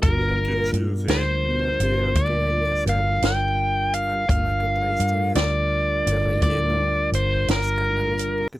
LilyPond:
<<
  \new Staff \with { instrumentName = "Lead electric guitar" } { \time 12/8 \key g \minor \tempo 4. = 56 bes'4 r8 c''4. d''4 f''8 g''4 f''8 | f''4. d''4. d''4 c''8 bes'4. | }
  \new Staff \with { instrumentName = "Tonewheel organ" } { \time 12/8 \key g \minor <g d' f' bes'>1. | <g d' f' bes'>1. | }
  \new Staff \with { instrumentName = "Fingered electric bass" } { \clef bass \time 12/8 \key g \minor g,,4 g,8 d,4 g,,8 d,4 g,,8 g,,4. | g,,4 g,8 d,4 g,,8 d,4 g,,8 g,,4. | }
  \new DrumStaff \with { instrumentName = "Drums" } \drummode { \time 12/8 <hh bd>4 hh8 <hh sn>4 hh8 <hh bd>4 hh8 <hh sn>4 hh8 | <hh bd>4 hh8 <hh sn>4 hh8 <hh bd>4 hh8 <hh sn>4 hh8 | }
>>